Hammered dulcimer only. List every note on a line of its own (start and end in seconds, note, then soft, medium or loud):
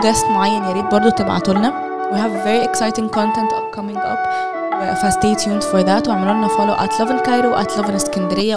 0.00 1.38 D4 medium
0.00 1.17 E4 medium
0.00 0.56 F#4 medium
0.00 1.52 A4 loud
0.56 0.78 F#4 medium
0.78 1.59 F#4 medium
1.18 1.32 E4 medium
1.32 2.17 E4 medium
1.38 5.12 D4 medium
1.52 3.16 A4 medium
1.59 1.98 F#4 medium
1.98 2.35 F#4 medium
2.18 4.54 E4 medium
2.35 3.95 F#4 medium
3.16 6.09 A4 medium
3.95 4.73 F#4 medium
4.54 5.33 E4 medium
4.73 4.83 F#4 medium
4.83 4.89 F#4 medium
4.90 4.96 F#4 medium
4.97 5.06 F#4 medium
5.06 5.10 F#4 medium
5.11 5.20 F#4 medium
5.20 5.30 F#4 medium
5.30 7.65 E4 medium
5.30 6.09 F#4 medium
5.54 7.85 D4 medium
6.10 7.07 F#4 medium
6.29 6.37 A4 medium
6.38 6.44 A4 medium
6.45 6.51 A4 medium
6.51 6.60 A4 medium
6.60 6.68 A4 medium
6.69 6.75 A4 medium
6.75 6.89 A4 medium
6.89 8.41 A4 medium
7.07 7.15 F#4 medium
7.15 7.23 F#4 medium
7.23 7.30 F#4 medium
7.31 7.38 F#4 medium
7.38 7.44 F#4 medium
7.44 7.52 F#4 medium
7.53 8.41 F#4 medium
7.65 8.41 E4 medium
7.86 7.93 D4 medium
7.93 8.00 D4 soft
8.00 8.05 D4 medium
8.06 8.14 D4 soft
8.14 8.21 D4 soft
8.21 8.29 D4 soft
8.30 8.39 D4 soft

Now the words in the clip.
guest معين يا ريت برضو تبعتوا لنا. We have very exciting content coming up. و- ف stay tuned for that. واعملوا لنا follow at love in Cairo at love in اسكندريه